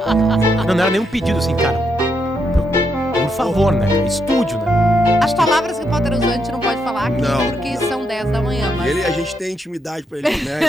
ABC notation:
X:1
M:3/4
L:1/8
Q:1/4=152
K:Am
V:1 name="Violin section"
z2 c2 c2 | [K:F] z2 c2 c2 | z2 c2 c2 | z2 c2 c2 |
z2 c2 c2 | z2 d2 d2 | z2 d2 d2 | z2 F2 c2 |]
V:2 name="Violin section"
z2 A2 A2 | [K:F] z2 B2 B2 | z2 A2 A2 | z2 B2 B2 |
z2 A2 A2 | z2 G2 G2 | z2 ^G2 G2 | z2 G2 G2 |]
V:3 name="Viola section"
z2 E2 E2 | [K:F] z2 G2 G2 | z2 F2 F2 | z2 E2 E2 |
z2 F2 F2 | z2 F2 F2 | z2 F2 F2 | z2 F2 F2 |]
V:4 name="Bassoon"
E,3 E, z2 | [K:F] E,2 B,2 C2 | D3 C A,2 | G,2 D2 E2 |
F3 D A,2 | G,2 B,2 C2 | D3 F, ^G,2 | _A,3 z G,2 |]
V:5 name="Cello section" clef=bass
A,,2 z4 | [K:F] E,,2 z4 | F,,2 z4 | G,,2 z4 |
A,,2 z4 | B,,2 z4 | =B,,2 z4 | C,2 z4 |]
V:6 name="Double bass section" clef=bass
A,,,2 z4 | [K:F] E,,,2 z4 | F,,,2 z4 | G,,,2 z4 |
A,,,2 z4 | B,,,2 z4 | =B,,,2 z4 | C,,2 z4 |]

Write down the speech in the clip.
Não, não era nenhum pedido assim, cara, por, favor, né, cara? Estúdio, né? As palavras que o Potter usou a gente não pode falar aqui Não, porque não. são 10 da manhã. Mas E ele, a gente tem intimidade pra ele, né?